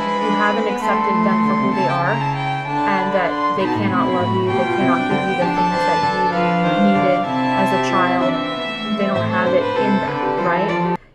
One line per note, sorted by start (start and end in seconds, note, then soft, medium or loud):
0.00 0.80 G#3 medium
0.00 0.19 E4 medium
0.00 0.80 B4 medium
0.00 0.80 B5 loud
0.20 0.51 D4 medium
0.50 0.66 C4 medium
0.67 0.81 B3 medium
0.82 0.98 A3 medium
0.82 1.73 A3 loud
0.82 1.72 A4 medium
0.82 1.73 C6 medium
0.96 1.11 G3 medium
1.12 1.27 F3 medium
1.27 1.34 E3 medium
1.43 1.58 D3 medium
1.59 1.74 C3 medium
1.74 2.63 C#3 medium
1.74 2.63 E4 medium
1.74 1.88 A5 medium
1.89 1.95 G5 medium
2.05 2.22 A#5 medium
2.21 2.35 A5 medium
2.36 2.66 G5 medium
2.67 3.57 D3 medium
2.67 3.57 D4 medium
2.67 2.99 A5 medium
2.98 3.27 B5 medium
3.28 3.58 C6 medium
3.58 3.75 B2 medium
3.58 3.88 D#4 medium
3.58 3.67 B5 medium
3.66 3.75 A5 medium
3.73 3.90 A2 medium
3.73 4.48 B5 medium
3.89 4.05 C3 medium
3.89 4.22 E4 medium
4.04 4.20 B2 medium
4.19 4.50 A2 medium
4.19 4.52 F#4 medium
4.49 4.79 B2 medium
4.49 4.64 G4 medium
4.49 5.42 G5 medium
4.65 4.81 F4 medium
4.79 4.87 C3 loud
4.79 4.95 E4 medium
4.96 5.12 D4 medium
5.10 5.18 D3 medium
5.10 5.25 C4 medium
5.26 5.41 B3 medium
5.41 5.49 F3 medium
5.41 7.23 D4 medium
5.41 5.48 G4 medium
5.41 6.31 A5 loud
5.56 5.62 A4 medium
5.72 5.80 E3 medium
5.72 5.89 C5 medium
5.87 6.05 B4 medium
6.02 6.10 D3 medium
6.02 6.33 A4 loud
6.32 6.63 F3 medium
6.32 6.63 B4 loud
6.32 7.24 F5 medium
6.64 6.72 D#3 medium
6.64 6.94 C5 medium
6.95 7.03 D3 medium
6.95 7.26 D5 medium
7.26 8.21 C3 medium
7.26 7.73 E4 medium
7.26 8.19 E5 medium
7.26 8.19 A5 medium
7.74 7.90 G4 medium
7.89 8.06 F4 medium
8.04 8.22 E4 medium
8.20 9.14 E3 medium
8.20 8.37 D4 medium
8.20 9.13 E5 medium
8.20 8.30 E5 medium
8.29 8.36 D5 medium
8.35 8.53 C4 medium
8.35 9.14 E5 medium
8.51 8.67 B3 medium
8.68 8.86 A3 medium
8.85 8.99 G#3 medium
8.99 9.14 C4 medium
9.14 9.22 A2 medium
9.14 9.48 C4 medium
9.14 10.08 C5 medium
9.14 9.21 E5 medium
9.30 9.45 A4 medium
9.45 9.53 B2 medium
9.45 9.76 D4 medium
9.45 9.52 C5 medium
9.61 9.77 B4 loud
9.75 10.08 C3 medium
9.75 9.85 E4 medium
9.75 10.09 A4 medium
10.07 10.37 D3 medium
10.07 10.24 D4 medium
10.07 10.96 A4 medium
10.07 10.37 B4 medium
10.23 10.40 G4 medium
10.37 10.70 E3 medium
10.37 10.53 F4 medium
10.37 10.45 C5 medium
10.54 10.60 E4 medium
10.68 10.96 F3 medium
10.68 10.86 F4 medium
10.68 10.76 D5 medium
10.85 10.96 G4 medium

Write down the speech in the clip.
you haven't accepted them for who they are and that they cannot love you, they cannot give you the things that you needed as a child. They don't have it in them, right?